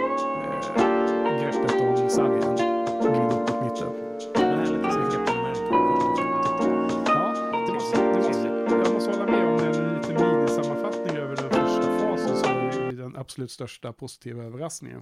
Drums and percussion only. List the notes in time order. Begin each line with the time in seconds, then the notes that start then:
0.18 shaker
0.36 cajon slap
0.62 shaker
0.78 cajon bass, shaker
1.07 shaker
1.24 cajon slap
1.52 shaker
1.68 cajon slap, shaker
1.96 shaker
2.14 cajon slap
2.41 cajon bass, shaker
2.57 cajon slap, shaker
2.86 cajon bass, shaker
3.01 cajon slap, shaker
3.30 cajon bass, shaker
3.47 cajon slap, shaker
3.76 shaker
3.95 cajon slap
4.20 shaker
4.36 cajon bass, shaker
4.65 shaker
4.82 cajon slap
5.10 shaker
5.26 cajon slap, shaker
5.55 shaker
5.72 cajon slap
6.00 cajon bass, shaker
6.15 shaker
6.45 cajon bass, shaker
6.61 shaker
6.89 cajon bass, shaker
7.06 cajon slap, shaker
7.35 shaker
7.53 cajon slap
7.79 shaker
7.95 cajon bass, shaker
8.23 shaker
8.40 cajon slap
8.69 shaker
8.85 cajon slap, shaker
9.13 shaker
9.30 cajon slap
9.58 cajon bass, shaker
9.73 cajon slap, shaker
10.03 cajon bass, shaker
10.18 cajon slap, shaker
10.47 cajon bass, shaker
10.63 cajon slap, shaker
10.92 cajon slap, shaker
11.09 cajon slap
11.37 cajon slap, shaker
11.52 cajon bass, shaker
11.82 shaker
11.98 shaker
12.27 shaker
12.44 cajon slap, shaker
12.72 shaker